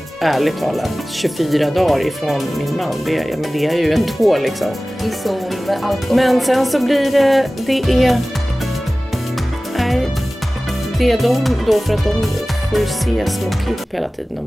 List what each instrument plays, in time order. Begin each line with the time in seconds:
0.07 violin section C#5, cabasa, shaker
0.21 clean electric guitar C#4 D4 E4 A4 B4, shaker
0.33 grand piano D3 F#3 A3 C#4 E4, open hi-hat, cabasa
0.47 grand piano D3 F#3 A3 E4 C#5, cabasa, shaker
0.59 violin section A4, cabasa, shaker
0.74 shaker
0.84 grand piano D3 F#3 A3 E4, open hi-hat, low conga, cabasa
0.99 clean electric guitar C#4 D4 E4 A4 D5, cabasa, shaker
1.11 cabasa, shaker
1.25 muted clean electric guitar stroke, shaker
1.36 grand piano C3 G3 D4 E4 B4, muted clean electric guitar stroke, open hi-hat, cabasa
1.51 cabasa, shaker
1.63 violin section B4, cabasa, shaker
1.77 low conga, cabasa, shaker
1.88 clean electric guitar C4 D4 E4 B4, open hi-hat, low conga, cabasa
2.02 violin section C5, high conga, cabasa, shaker
2.14 violin section D5, cabasa, shaker
2.28 clean electric guitar C4 D4 E4 B4, shaker
2.39 grand piano C3 G3 B3 D4 E4, violin section C5, open hi-hat, cabasa
2.54 grand piano C3 G3 D4 E4 C5, cabasa, shaker
2.67 cabasa, shaker
2.81 shaker
2.92 open hi-hat, cabasa
3.05 grand piano C3 G3 B3 D4 E4, clean electric guitar C4 D4 E4 B4, cabasa, shaker
3.18 cabasa, shaker
3.32 muted clean electric guitar stroke, shaker
3.44 clean electric guitar F#4 G4 B4, open hi-hat, cabasa
3.59 cabasa, shaker
3.69 violin section B4, cabasa, shaker
3.84 low conga, cabasa, shaker
3.95 clean electric guitar F#4 G4 B4, open hi-hat, low conga, cabasa
4.10 violin section C#5, high conga, cabasa, shaker
4.22 violin section C#5, cabasa, shaker
4.35 clean electric guitar F#4 G4 A4, shaker
4.47 grand piano G2 A3 B3 D4 F#4, open hi-hat, cabasa
4.61 grand piano G2 A3 B3 D4 F#5, cabasa, shaker
4.73 violin section B4, cabasa, shaker
4.87 shaker
4.99 grand piano G2 A3 B3 D4 F#5, open hi-hat, low conga, cabasa
5.13 clean electric guitar F#4 G4 D5, cabasa, shaker
5.25 cabasa, shaker
5.39 muted clean electric guitar stroke, shaker
5.50 grand piano A2 G3 B3 C#4 E4, clean electric guitar C#4 G4 A4 B4, open hi-hat, cabasa
5.66 cabasa, shaker
5.76 violin section B4, cabasa, shaker
5.91 low conga, cabasa, shaker
6.02 clean electric guitar C#4 G4 A4 B4, open hi-hat, low conga, cabasa
6.16 violin section C#5, high conga, cabasa, shaker
6.28 violin section A4, cabasa, shaker
6.42 clean electric guitar C#4 G4 A4 B4, cabasa, shaker
6.53 grand piano A2 G3 B3 C#4 E4, violin section B4, open hi-hat, cabasa
6.68 grand piano A2 G3 B3 C#4 E4, cabasa, shaker
6.80 cabasa, shaker
6.94 shaker
7.05 open hi-hat, cabasa
7.19 grand piano A2 G3 B3 C#4 F#5, clean electric guitar C#4 G4 A4 B4, cabasa, shaker
7.32 cabasa, shaker
7.45 muted clean electric guitar stroke, high conga, shaker
7.57 muted clean electric guitar stroke, open hi-hat, cabasa
7.72 cabasa, shaker
7.83 picked electric bass B1, grand piano A3 B3 D4 E4, violin section D5, kick, closed hi-hat, crash, cabasa, shaker
7.98 picked electric bass B1, low conga
8.09 picked electric bass B1, cross-stick, open hi-hat, low conga, cabasa, shaker
8.23 violin section D5, closed hi-hat, cabasa, shaker
8.35 kick, clap, closed hi-hat, cabasa, shaker
8.48 picked electric bass B1, muted clean electric guitar stroke, cabasa
8.60 picked electric bass B1, grand piano A3 C#4 D4 E4, clean electric guitar D4 E4 A4 E5, violin section C#5, open hi-hat, cabasa, shaker
8.75 grand piano A3 D4 E4 C#5, closed hi-hat, high conga, cabasa, shaker
8.86 violin section A4, kick, closed hi-hat, cabasa, shaker
9.13 picked electric bass B2, grand piano A3 D4 E4 C#5, muted clean electric guitar stroke, open hi-hat, low conga, cabasa, shaker
9.26 muted clean electric guitar stroke, closed hi-hat, cabasa, shaker
9.38 kick, clap, closed hi-hat, cabasa, shaker
9.52 clean electric guitar D4 E4 A4 B4, cabasa
9.64 grand piano G3 B3 D4 E4, open hi-hat, cabasa, shaker
9.78 picked electric bass F#2, closed hi-hat, cabasa, shaker
9.90 picked electric bass C2, violin section D5, kick, closed hi-hat, cabasa, shaker
10.04 picked electric bass C2, low conga
10.16 picked electric bass C2, cross-stick, open hi-hat, low conga, cabasa, shaker
10.30 violin section D5, closed hi-hat, cabasa, shaker
10.42 kick, clap, closed hi-hat, cabasa, shaker
10.56 picked electric bass C2, muted clean electric guitar stroke, cabasa
10.67 picked electric bass C2, grand piano G3 B3 D4 E4, clean electric guitar D4 E4 B4 D5, open hi-hat, cabasa, shaker
10.81 grand piano G3 D4 E4, closed hi-hat, high conga, cabasa, shaker
10.94 violin section E5, kick, closed hi-hat, cabasa, shaker
11.19 picked electric bass C3, muted clean electric guitar stroke, open hi-hat, cabasa, shaker
11.33 grand piano G3 B3 D4 E4, muted clean electric guitar stroke, closed hi-hat, cabasa, shaker
11.46 kick, clap, closed hi-hat, cabasa, shaker
11.59 clean electric guitar D4 E4 B4 C5, cabasa
11.71 clean electric guitar D4 F#4 G4 B4, muted picked electric bass stroke, open hi-hat, cabasa, shaker
11.86 picked electric bass G1, closed hi-hat, cabasa, shaker
11.97 picked electric bass G1, violin section D5, kick, closed hi-hat, cabasa, shaker
12.11 picked electric bass G1, low conga
12.23 picked electric bass G1, cross-stick, open hi-hat, low conga, cabasa, shaker
12.37 violin section D5, closed hi-hat, cabasa, shaker
12.48 kick, clap, closed hi-hat, cabasa, shaker
12.63 picked electric bass G1, muted clean electric guitar stroke, cabasa
12.74 picked electric bass G1, grand piano A3 B3 D4 F#4, clean electric guitar D4 F#4 G4 B4, violin section C#5, open hi-hat, cabasa, shaker
12.89 grand piano A3 B3 D4 F#5, closed hi-hat, high conga, cabasa, shaker
13.00 violin section B4, kick, closed hi-hat, cabasa, shaker
13.26 picked electric bass G2, grand piano A3 B3 D4 F#5, muted clean electric guitar stroke, open hi-hat, low conga, cabasa, shaker
13.41 muted clean electric guitar stroke, closed hi-hat, cabasa, shaker
13.52 kick, clap, closed hi-hat, cabasa, shaker
13.66 clean electric guitar D4 F#4 G4 B4, cabasa
13.77 grand piano G3 B3 C#4 E4, clean electric guitar C#4 G4 A4 B4, open hi-hat, cabasa, shaker